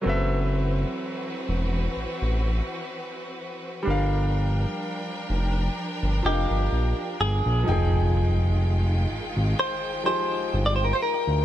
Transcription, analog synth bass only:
X:1
M:4/4
L:1/16
Q:"Swing 16ths" 1/4=63
K:Fdor
V:1 name="Analog synth bass" clef=bass
^F,,,4 z2 =E,,,2 =A,,, A,,,2 z4 z | G,,,4 z2 F,,,2 z G,,, F,,, G,,, B,,, z G,,, B,,, | F,,,6 A,,, A,,, z4 G,,,2 z D,, |]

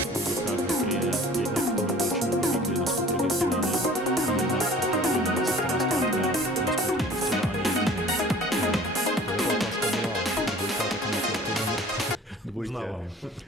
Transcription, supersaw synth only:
X:1
M:4/4
L:1/16
Q:1/4=138
K:Bbm
V:1 name="Supersaw synth"
B F F [Ac] F F F [Ac] F F [ce] F F [Ac] F F | [Ac] F F [DB] F F F [DB] F F [Bd] F F [DB] F F | [ce] G G [Ec] G G G [Ec] G G [Af] G G [Ec] G G | [eg] G G [Af] G G G [ce] G G [Ec] G G [Ec] G G |
[ca] A A [eg] A A A [eg] A A [gb] A A [eg] A A | [ce] A A [Ac] A A A [Ac] z A [Af] A A [Ac] A A | [df] A A [ce] A A A [ce] A A [df] A z [ce] A A |]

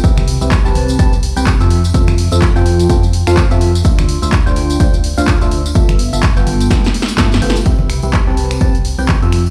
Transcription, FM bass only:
X:1
M:4/4
L:1/16
Q:"Swing 16ths" 1/4=126
K:C
V:1 name="FM bass" clef=bass
C,,3 C,,2 C,,3 C,,3 C,,2 F,,3 | F,,3 F,,2 F,,3 F,,3 F,,2 F,,3 | D,,3 D,,2 D,,3 D,,3 D,,2 D,,3 | G,,,3 G,,,2 G,,,3 G,,, z3 G,,2 G,,,2 |
C,,3 C,,2 C,,3 C,,3 C,,2 F,,3 |]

